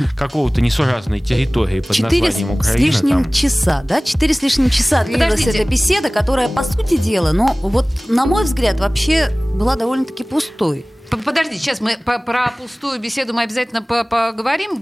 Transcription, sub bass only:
0, 0, Header, 1, 2, 480
1, 0, Start_track
1, 0, Tempo, 512821
1, 38, Time_signature, 4, 2, 24, 8
1, 11517, End_track
2, 0, Start_track
2, 0, Title_t, "Sub bass"
2, 0, Program_c, 0, 38
2, 37, Note_on_c, 0, 33, 93
2, 147, Note_off_c, 0, 33, 0
2, 412, Note_on_c, 0, 33, 85
2, 726, Note_off_c, 0, 33, 0
2, 757, Note_on_c, 0, 45, 86
2, 867, Note_off_c, 0, 45, 0
2, 997, Note_on_c, 0, 33, 78
2, 1572, Note_off_c, 0, 33, 0
2, 1611, Note_on_c, 0, 28, 89
2, 1698, Note_off_c, 0, 28, 0
2, 1958, Note_on_c, 0, 33, 98
2, 2067, Note_off_c, 0, 33, 0
2, 2332, Note_on_c, 0, 33, 86
2, 2646, Note_off_c, 0, 33, 0
2, 2678, Note_on_c, 0, 45, 87
2, 2787, Note_off_c, 0, 45, 0
2, 2917, Note_on_c, 0, 33, 77
2, 3492, Note_off_c, 0, 33, 0
2, 3532, Note_on_c, 0, 28, 88
2, 3618, Note_off_c, 0, 28, 0
2, 3877, Note_on_c, 0, 29, 99
2, 3987, Note_off_c, 0, 29, 0
2, 4252, Note_on_c, 0, 29, 88
2, 4566, Note_off_c, 0, 29, 0
2, 4598, Note_on_c, 0, 41, 90
2, 4707, Note_off_c, 0, 41, 0
2, 4838, Note_on_c, 0, 29, 80
2, 5412, Note_off_c, 0, 29, 0
2, 5452, Note_on_c, 0, 36, 92
2, 5538, Note_off_c, 0, 36, 0
2, 5798, Note_on_c, 0, 29, 98
2, 5907, Note_off_c, 0, 29, 0
2, 6172, Note_on_c, 0, 29, 87
2, 6486, Note_off_c, 0, 29, 0
2, 6517, Note_on_c, 0, 41, 92
2, 6627, Note_off_c, 0, 41, 0
2, 6757, Note_on_c, 0, 29, 82
2, 7332, Note_off_c, 0, 29, 0
2, 7371, Note_on_c, 0, 36, 91
2, 7458, Note_off_c, 0, 36, 0
2, 7717, Note_on_c, 0, 33, 95
2, 9120, Note_off_c, 0, 33, 0
2, 11517, End_track
0, 0, End_of_file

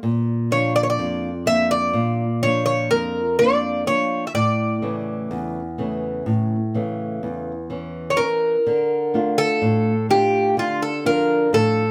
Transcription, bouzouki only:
0, 0, Header, 1, 2, 480
1, 0, Start_track
1, 0, Key_signature, -1, "minor"
1, 0, Tempo, 956938
1, 23, Time_signature, 9, 3, 24, 8
1, 5972, End_track
2, 0, Start_track
2, 0, Title_t, "Bouzouki"
2, 0, Program_c, 0, 25
2, 261, Note_on_c, 0, 73, 84
2, 373, Note_off_c, 0, 73, 0
2, 380, Note_on_c, 0, 74, 92
2, 416, Note_off_c, 0, 74, 0
2, 418, Note_on_c, 0, 73, 76
2, 448, Note_off_c, 0, 73, 0
2, 450, Note_on_c, 0, 74, 83
2, 736, Note_off_c, 0, 74, 0
2, 738, Note_on_c, 0, 76, 103
2, 851, Note_off_c, 0, 76, 0
2, 857, Note_on_c, 0, 74, 97
2, 1199, Note_off_c, 0, 74, 0
2, 1218, Note_on_c, 0, 73, 86
2, 1326, Note_off_c, 0, 73, 0
2, 1332, Note_on_c, 0, 73, 86
2, 1448, Note_off_c, 0, 73, 0
2, 1458, Note_on_c, 0, 70, 94
2, 1683, Note_off_c, 0, 70, 0
2, 1699, Note_on_c, 0, 74, 91
2, 1923, Note_off_c, 0, 74, 0
2, 1942, Note_on_c, 0, 73, 87
2, 2132, Note_off_c, 0, 73, 0
2, 2142, Note_on_c, 0, 76, 57
2, 2179, Note_off_c, 0, 76, 0
2, 2181, Note_on_c, 0, 74, 89
2, 3841, Note_off_c, 0, 74, 0
2, 4064, Note_on_c, 0, 73, 75
2, 4097, Note_on_c, 0, 70, 93
2, 4101, Note_off_c, 0, 73, 0
2, 4705, Note_on_c, 0, 69, 96
2, 4718, Note_off_c, 0, 70, 0
2, 5044, Note_off_c, 0, 69, 0
2, 5069, Note_on_c, 0, 67, 89
2, 5289, Note_off_c, 0, 67, 0
2, 5312, Note_on_c, 0, 65, 81
2, 5420, Note_off_c, 0, 65, 0
2, 5429, Note_on_c, 0, 69, 76
2, 5538, Note_off_c, 0, 69, 0
2, 5549, Note_on_c, 0, 70, 90
2, 5770, Note_off_c, 0, 70, 0
2, 5789, Note_on_c, 0, 69, 95
2, 5972, Note_off_c, 0, 69, 0
2, 5972, End_track
0, 0, End_of_file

